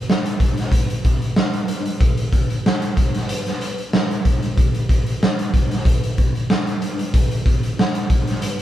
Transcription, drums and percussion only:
0.10 snare
0.26 closed hi-hat
0.40 kick, closed hi-hat
0.57 snare, closed hi-hat
0.72 kick, closed hi-hat
0.90 closed hi-hat
1.05 kick, closed hi-hat
1.22 closed hi-hat
1.36 snare
1.53 closed hi-hat
1.68 closed hi-hat
1.85 closed hi-hat
2.01 kick, closed hi-hat
2.17 closed hi-hat
2.33 kick, closed hi-hat
2.50 closed hi-hat
2.66 snare
2.82 closed hi-hat
2.97 kick, closed hi-hat
3.14 snare, closed hi-hat
3.29 closed hi-hat
3.46 snare, closed hi-hat
3.61 closed hi-hat
3.78 closed hi-hat
3.93 snare
4.11 closed hi-hat
4.25 kick, closed hi-hat
4.42 closed hi-hat
4.58 kick, closed hi-hat
4.74 closed hi-hat
4.89 kick, closed hi-hat
5.06 closed hi-hat
5.23 snare
5.39 closed hi-hat
5.54 kick, closed hi-hat
5.71 snare, closed hi-hat
5.85 kick, closed hi-hat
6.03 closed hi-hat
6.18 kick, closed hi-hat
6.35 closed hi-hat
6.50 snare
6.67 closed hi-hat
6.82 closed hi-hat
6.99 closed hi-hat
7.14 kick, closed hi-hat
7.31 closed hi-hat
7.46 kick, closed hi-hat
7.63 closed hi-hat
7.79 snare
7.95 closed hi-hat
8.10 kick, closed hi-hat
8.27 snare, closed hi-hat
8.42 closed hi-hat

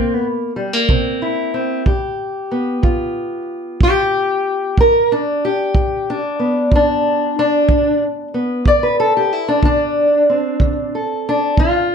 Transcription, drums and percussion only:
0.89 kick
1.86 kick
2.83 kick
3.81 kick
4.78 kick
5.75 kick
6.72 kick
7.69 kick
8.66 kick
9.63 kick
10.60 kick
11.57 kick

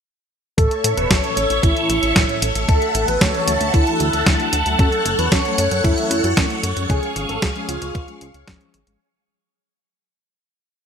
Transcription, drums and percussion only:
0.58 kick, closed hi-hat
0.71 closed hi-hat
0.84 closed hi-hat
0.97 closed hi-hat
1.11 kick, snare, closed hi-hat
1.24 closed hi-hat
1.37 closed hi-hat
1.50 closed hi-hat
1.63 kick, closed hi-hat
1.77 closed hi-hat
1.90 closed hi-hat
2.03 closed hi-hat
2.16 kick, snare, closed hi-hat
2.29 closed hi-hat
2.42 closed hi-hat
2.55 closed hi-hat
2.69 kick, closed hi-hat
2.82 closed hi-hat
2.95 closed hi-hat
3.08 closed hi-hat
3.21 kick, snare, closed hi-hat
3.34 closed hi-hat
3.48 closed hi-hat
3.61 closed hi-hat
3.74 kick, closed hi-hat
3.87 closed hi-hat
4.00 closed hi-hat
4.13 closed hi-hat
4.26 kick, snare, closed hi-hat
4.40 closed hi-hat
4.53 closed hi-hat
4.66 closed hi-hat
4.79 kick, closed hi-hat
4.92 closed hi-hat
5.06 closed hi-hat
5.19 closed hi-hat
5.32 kick, snare, closed hi-hat
5.45 closed hi-hat
5.58 closed hi-hat
5.71 closed hi-hat
5.84 kick, closed hi-hat
5.98 closed hi-hat
6.11 closed hi-hat
6.24 closed hi-hat
6.37 kick, snare, closed hi-hat
6.50 closed hi-hat
6.63 closed hi-hat
6.77 closed hi-hat
6.90 kick, closed hi-hat
7.03 closed hi-hat
7.16 closed hi-hat
7.29 closed hi-hat
7.42 kick, snare, closed hi-hat
7.56 closed hi-hat
7.69 closed hi-hat
7.82 closed hi-hat
7.95 kick, closed hi-hat
8.08 closed hi-hat
8.21 closed hi-hat
8.34 closed hi-hat
8.48 kick, snare, closed hi-hat
8.61 closed hi-hat
8.74 closed hi-hat
8.87 closed hi-hat

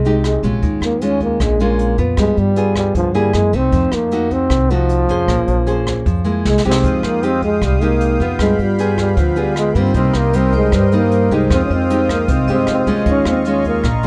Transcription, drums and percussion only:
0.05 closed hi-hat
0.24 cross-stick, closed hi-hat
0.43 kick, closed hi-hat
0.63 kick, closed hi-hat
0.82 cross-stick, closed hi-hat
1.01 closed hi-hat
1.20 kick, closed hi-hat
1.40 kick, cross-stick, closed hi-hat
1.60 closed hi-hat
1.79 closed hi-hat
1.98 kick, closed hi-hat
2.17 kick, cross-stick, closed hi-hat
2.37 closed hi-hat
2.56 closed hi-hat
2.76 kick, cross-stick, closed hi-hat
2.95 kick, closed hi-hat
3.14 closed hi-hat
3.33 cross-stick, closed hi-hat
3.53 kick, closed hi-hat
3.72 kick, closed hi-hat
3.92 cross-stick, closed hi-hat
4.11 closed hi-hat
4.31 kick, closed hi-hat
4.50 kick, cross-stick, closed hi-hat
4.70 closed hi-hat
4.89 closed hi-hat
5.09 kick, closed hi-hat
5.28 kick, cross-stick, closed hi-hat
5.48 closed hi-hat
5.67 closed hi-hat
5.87 kick, cross-stick, closed hi-hat
6.06 kick, closed hi-hat
6.26 closed hi-hat
6.45 snare
6.58 snare
6.71 snare
6.84 kick, closed hi-hat
7.03 cross-stick, closed hi-hat
7.23 closed hi-hat
7.42 kick, closed hi-hat
7.62 kick, cross-stick, closed hi-hat
7.82 closed hi-hat
8.01 closed hi-hat
8.20 kick, closed hi-hat
8.39 kick, cross-stick, closed hi-hat
8.59 closed hi-hat
8.78 closed hi-hat
8.98 kick, cross-stick, closed hi-hat
9.17 kick, closed hi-hat
9.36 closed hi-hat
9.56 cross-stick, closed hi-hat
9.75 kick, closed hi-hat
9.94 kick, closed hi-hat
10.14 cross-stick, closed hi-hat
10.33 closed hi-hat
10.53 kick, closed hi-hat
10.72 kick, cross-stick, closed hi-hat
10.92 closed hi-hat
11.11 closed hi-hat
11.31 kick, closed hi-hat
11.50 kick, cross-stick, closed hi-hat
11.71 closed hi-hat
11.90 closed hi-hat
12.09 kick, cross-stick, closed hi-hat
12.28 kick, closed hi-hat
12.48 closed hi-hat
12.67 cross-stick, closed hi-hat
12.87 kick, closed hi-hat
13.06 kick, closed hi-hat
13.25 cross-stick, closed hi-hat
13.45 closed hi-hat
13.64 kick, closed hi-hat
13.84 kick, cross-stick, closed hi-hat
14.03 closed hi-hat

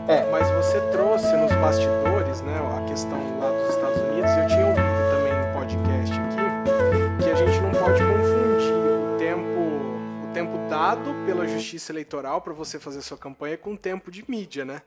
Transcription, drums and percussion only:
0.13 tabla te
0.41 tabla na, tabla ge
0.69 tabla te
0.96 tabla te
1.09 tabla te
1.23 tabla ke
1.37 tabla te
1.51 tabla na, tabla ge
2.05 tabla na, tabla ge
2.33 tabla te
2.47 tabla ge
2.60 tabla tin, tabla ge
3.15 tabla te
3.42 tabla te
3.69 tabla te
3.83 tabla te
3.96 tabla ke
4.10 tabla te
4.23 tabla na, tabla ge
4.51 tabla ge
4.77 tabla na, tabla ge
5.31 tabla na, tabla ge
5.58 tabla te
5.71 tabla ge
5.84 tabla tin, tabla ge
6.11 tabla na
6.24 tabla ke
6.38 tabla na
6.66 tabla ke
6.79 tabla tin, tabla ge
6.92 tabla na, tabla ge
7.19 tabla ke
7.33 tabla tin, tabla ge
7.46 tabla na, tabla ge
7.73 tabla ke
7.87 tabla tin, tabla ge
8.00 tabla na, tabla ge

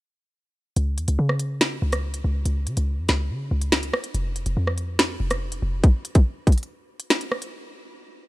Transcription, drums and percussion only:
0.76 closed hi-hat
0.98 closed hi-hat
1.08 closed hi-hat
1.29 cross-stick
1.39 closed hi-hat
1.61 snare
1.92 cross-stick, closed hi-hat
2.14 closed hi-hat
2.46 closed hi-hat
2.67 closed hi-hat
2.77 closed hi-hat
3.09 snare, closed hi-hat
3.62 closed hi-hat
3.72 snare
3.83 closed hi-hat
3.94 cross-stick
4.04 closed hi-hat
4.14 closed hi-hat
4.36 closed hi-hat
4.46 closed hi-hat
4.67 cross-stick
4.78 closed hi-hat
4.99 snare
5.31 cross-stick, closed hi-hat
5.52 closed hi-hat
5.84 kick, closed hi-hat
6.05 closed hi-hat
6.15 kick, closed hi-hat
6.47 kick, closed hi-hat
6.52 closed hi-hat
6.58 closed hi-hat
6.63 closed hi-hat
7.00 closed hi-hat
7.10 snare
7.21 closed hi-hat
7.32 cross-stick
7.42 closed hi-hat

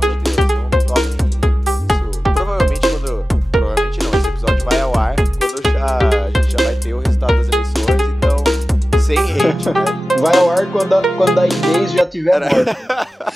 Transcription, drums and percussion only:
0.02 closed hi-hat
0.26 snare, closed hi-hat
0.33 closed hi-hat
0.38 kick, closed hi-hat
0.49 closed hi-hat
0.72 kick, closed hi-hat
0.80 closed hi-hat
0.88 closed hi-hat
0.96 snare, closed hi-hat
1.04 closed hi-hat
1.12 closed hi-hat
1.19 kick, closed hi-hat
1.32 closed hi-hat
1.43 kick, closed hi-hat
1.66 open hi-hat
1.90 kick, closed hi-hat
2.13 closed hi-hat
2.25 kick
2.37 closed hi-hat
2.60 kick, closed hi-hat
2.68 closed hi-hat
2.76 closed hi-hat
2.83 snare, closed hi-hat
3.07 closed hi-hat
3.30 kick, closed hi-hat
3.54 kick
3.77 closed hi-hat
4.01 snare, closed hi-hat
4.13 kick, snare
4.24 closed hi-hat
4.47 kick, closed hi-hat
4.60 closed hi-hat
4.71 snare, closed hi-hat
4.94 kick, closed hi-hat
5.18 kick, closed hi-hat
5.26 closed hi-hat
5.33 closed hi-hat
5.41 closed hi-hat, open hi-hat
5.49 closed hi-hat
5.57 closed hi-hat
5.65 kick, closed hi-hat
5.88 closed hi-hat
6.00 kick
6.12 closed hi-hat
6.35 kick, closed hi-hat
6.43 closed hi-hat
6.51 closed hi-hat
6.58 snare, closed hi-hat
6.82 closed hi-hat
7.05 kick, closed hi-hat
7.29 kick
7.52 closed hi-hat
7.76 snare, closed hi-hat
7.83 closed hi-hat
7.88 kick, closed hi-hat
7.99 closed hi-hat
8.22 kick, closed hi-hat
8.30 closed hi-hat
8.38 closed hi-hat
8.46 snare, closed hi-hat
8.54 closed hi-hat
8.61 closed hi-hat
8.69 kick, closed hi-hat
8.82 closed hi-hat
8.93 kick, closed hi-hat
9.16 open hi-hat
9.40 closed hi-hat
9.63 closed hi-hat
9.87 closed hi-hat
10.10 closed hi-hat
10.18 closed hi-hat
10.26 closed hi-hat
10.33 snare, closed hi-hat
10.57 closed hi-hat
10.80 closed hi-hat
11.27 closed hi-hat
11.51 snare, closed hi-hat
11.63 snare
11.74 closed hi-hat
11.97 closed hi-hat

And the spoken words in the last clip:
amor de Deus. Não, não tomem isso. Provavelmente quando. Provavelmente não. Esse episódio vai ao ar quando já, a gente já vai ter o resultado das eleições. Então, sem hate, né? Vai ao ar quando a, quando a Inês já tiver morta.